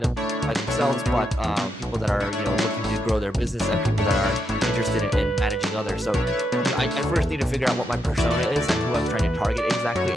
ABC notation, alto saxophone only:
X:1
M:4/4
L:1/16
Q:1/4=118
K:Bm
V:1 name="Alto saxophone"
z16 | z16 | z4 B3 d B3 B A3 B | B4 A6 z6 |
z4 A3 B4 d3 c2 |]